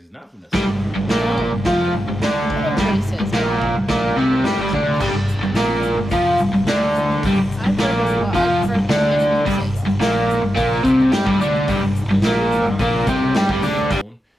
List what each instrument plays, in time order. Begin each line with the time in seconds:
0.53 fingered electric bass G1, overdriven electric guitar G2 G3, kick, snare, open hi-hat
0.67 fingered electric bass G1, overdriven electric guitar G2
0.94 fingered electric bass G1, overdriven electric guitar G2
1.08 fingered electric bass A#1, overdriven electric guitar A#2 A#3, snare, open hi-hat
1.38 kick
1.52 fingered electric bass G1, overdriven electric guitar G2
1.65 fingered electric bass F2, overdriven electric guitar F3 F4, kick, snare, open hi-hat
1.92 fingered electric bass G1, overdriven electric guitar G2
2.06 fingered electric bass G1, overdriven electric guitar G2
2.19 fingered electric bass D2, overdriven electric guitar D3, snare, open hi-hat
2.24 overdriven electric guitar D4
2.50 kick
2.77 fingered electric bass G1, overdriven electric guitar G2 G3, kick, snare, open hi-hat
2.90 fingered electric bass G1, overdriven electric guitar G2
3.19 fingered electric bass G1, overdriven electric guitar G2
3.33 fingered electric bass A#1, overdriven electric guitar A#2 A#3, snare, open hi-hat
3.62 kick
3.74 fingered electric bass G1, overdriven electric guitar G2
3.89 fingered electric bass A#1, overdriven electric guitar A#2 A#3, kick, snare, open hi-hat
4.16 fingered electric bass C2, overdriven electric guitar C3 C4
4.43 fingered electric bass G2, overdriven electric guitar G3 G4, snare, open hi-hat
4.57 fingered electric bass G1, overdriven electric guitar G2 G3
4.72 fingered electric bass D2, overdriven electric guitar D3 D4, kick
5.00 fingered electric bass G1, overdriven electric guitar G2 G3, kick, crash, shaker
5.12 fingered electric bass G1, overdriven electric guitar G2
5.28 shaker
5.38 fingered electric bass G1
5.43 overdriven electric guitar G2, shaker
5.52 fingered electric bass A#1, overdriven electric guitar A#2, snare, open hi-hat, shaker
5.56 overdriven electric guitar A#3
5.83 shaker
5.95 fingered electric bass G1, overdriven electric guitar G2
6.10 fingered electric bass F2, overdriven electric guitar F3 F4, kick, open hi-hat, shaker
6.37 fingered electric bass G1, overdriven electric guitar G2, shaker
6.51 fingered electric bass G1, overdriven electric guitar G2, shaker
6.64 fingered electric bass D2, overdriven electric guitar D3, snare, open hi-hat, shaker
6.68 overdriven electric guitar D4
6.95 shaker
7.11 shaker
7.23 fingered electric bass G1, overdriven electric guitar G2 G3, kick, open hi-hat, shaker
7.35 fingered electric bass G1, overdriven electric guitar G2
7.51 shaker
7.64 fingered electric bass G1, overdriven electric guitar G2, shaker
7.77 fingered electric bass A#1, overdriven electric guitar A#2 A#3, snare, open hi-hat, shaker
8.06 shaker
8.19 fingered electric bass G1, overdriven electric guitar G2
8.33 fingered electric bass F2, overdriven electric guitar F3 F4, kick, open hi-hat, shaker
8.62 fingered electric bass G1, overdriven electric guitar G2, shaker
8.75 fingered electric bass G1, overdriven electric guitar G2, shaker
8.89 fingered electric bass D2, overdriven electric guitar D3 D4, snare, open hi-hat, shaker
9.19 shaker
9.35 shaker
9.45 fingered electric bass G1, overdriven electric guitar G2 G3, kick, open hi-hat, shaker
9.59 fingered electric bass G1, overdriven electric guitar G2
9.76 shaker
9.85 fingered electric bass G1, overdriven electric guitar G2
9.89 shaker
9.99 fingered electric bass A#1, overdriven electric guitar A#2 A#3, snare, open hi-hat, shaker
10.30 shaker
10.42 fingered electric bass G1, overdriven electric guitar G2
10.55 fingered electric bass A#1, overdriven electric guitar A#2 A#3, kick, open hi-hat, shaker
10.83 fingered electric bass C2, overdriven electric guitar C3 C4, kick, shaker
10.99 shaker
11.12 fingered electric bass G2, overdriven electric guitar G3 G4, snare, open hi-hat, shaker
11.25 fingered electric bass G1, overdriven electric guitar G2 G3, kick
11.38 fingered electric bass D2, overdriven electric guitar D3 D4, shaker
11.55 shaker
11.67 fingered electric bass G1, overdriven electric guitar G2 G3, kick, open hi-hat, shaker
11.78 fingered electric bass G1
11.83 overdriven electric guitar G2
11.96 shaker
12.06 fingered electric bass G1
12.10 overdriven electric guitar G2, shaker
12.20 fingered electric bass A#1, snare, open hi-hat, shaker
12.25 overdriven electric guitar A#2 A#3
12.52 shaker
12.62 fingered electric bass G1, shaker
12.67 overdriven electric guitar G2
12.79 fingered electric bass A#1, overdriven electric guitar A#2 A#3, kick, open hi-hat, shaker
13.07 fingered electric bass C2, overdriven electric guitar C3 C4, kick, shaker
13.22 shaker
13.34 fingered electric bass G2, overdriven electric guitar G3 G4, snare, open hi-hat, shaker
13.49 fingered electric bass G1, overdriven electric guitar G2 G3, kick
13.62 fingered electric bass D2, overdriven electric guitar D3 D4, shaker
13.76 shaker
13.90 fingered electric bass G1, overdriven electric guitar G2 G3, kick, open hi-hat, shaker